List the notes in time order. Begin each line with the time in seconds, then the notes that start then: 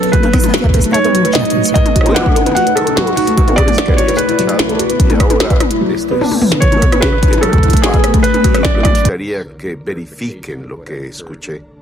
Already playing: F#3 B4
0.03 B3, closed hi-hat
0.12 F#3 A3 D#4 B4, kick, closed hi-hat
0.23 closed hi-hat, high tom
0.33 D#4, kick, cross-stick, closed hi-hat
0.44 A3, closed hi-hat, high tom
0.54 F#4, cross-stick, snare, closed hi-hat
0.64 B3, kick
0.69 kick
0.74 B3, kick, closed hi-hat
0.79 kick
0.84 A3, closed hi-hat
0.93 C#5, closed hi-hat
1.04 B3, closed hi-hat
1.15 F#4, closed hi-hat
1.25 B4, closed hi-hat
1.33 D#5, snare, closed hi-hat
1.45 D#4, closed hi-hat
1.50 closed hi-hat
1.55 F#3
1.66 closed hi-hat
1.74 D#4 D#5, kick, closed hi-hat
1.86 A3, closed hi-hat, high tom
1.96 F#4, kick, closed hi-hat
2.01 cross-stick
2.06 B3, closed hi-hat, high tom
2.14 B3 F#5, snare, closed hi-hat
2.26 A3, kick
2.36 closed hi-hat, high tom
2.41 high tom
2.46 B3, closed hi-hat, high tom
2.52 F#5, high tom
2.57 F#4, closed hi-hat
2.67 B4, closed hi-hat
2.75 A4, cross-stick, closed hi-hat
2.87 D#4, closed hi-hat
2.96 F#3 F#4, snare, closed hi-hat
3.07 closed hi-hat
3.16 D#4 F#4, closed hi-hat
3.27 A3, closed hi-hat
3.38 E4 F#4 D5, kick, closed hi-hat
3.48 B3, closed hi-hat, high tom
3.56 B3 D5, kick, cross-stick, closed hi-hat
3.68 A3, closed hi-hat, high tom
3.78 cross-stick, snare, closed hi-hat
3.88 B3, kick
3.97 F#4 C#5, closed hi-hat
4.08 B4, closed hi-hat
4.17 B4, closed hi-hat
4.29 E4, closed hi-hat
4.39 F#3, closed hi-hat
4.49 closed hi-hat
4.59 E4, snare, closed hi-hat
4.69 A3, closed hi-hat
4.79 F#4, closed hi-hat
4.90 B3, closed hi-hat
5.00 B3, kick, closed hi-hat
5.10 A3, closed hi-hat, high tom
5.20 kick, cross-stick, closed hi-hat
5.30 B3, closed hi-hat, high tom
5.40 F#4, cross-stick, snare, closed hi-hat
5.50 B4, kick, closed hi-hat
5.60 cross-stick, closed hi-hat, high tom
5.71 E4, closed hi-hat
5.81 F#3
6.11 B3
6.21 D4, high tom
6.31 A3, high tom
6.42 B3, mid tom
6.52 B3, snare
6.60 A3 B3 D4 B4 C#5, kick, closed hi-hat
6.72 A3, closed hi-hat, high tom
6.82 kick, cross-stick, closed hi-hat
6.92 B3, cross-stick, closed hi-hat, high tom
7.01 F#4 B4, kick, snare, closed hi-hat
7.13 B4, cross-stick
7.23 kick, closed hi-hat, high tom
7.28 high tom
7.33 E4, closed hi-hat, high tom
7.38 A4, high tom
7.43 F#3, cross-stick, closed hi-hat
7.53 kick, closed hi-hat
7.58 kick
7.63 E4, kick, closed hi-hat
7.68 kick, closed hi-hat
7.73 A3, kick, closed hi-hat
7.77 closed hi-hat
7.82 F#4 G#4, snare, closed hi-hat
7.94 B3, kick, closed hi-hat
8.04 B3, cross-stick, closed hi-hat
8.14 A3, kick, closed hi-hat
8.23 B4, closed hi-hat
8.34 B3, closed hi-hat, high tom
8.44 F#4, kick, cross-stick, closed hi-hat
8.54 B4, cross-stick, closed hi-hat, high tom
8.63 D5, kick, snare, closed hi-hat
8.75 E4, cross-stick
8.83 F#3 D5, kick, cross-stick, closed hi-hat, high tom
8.95 closed hi-hat
9.05 E4, kick, closed hi-hat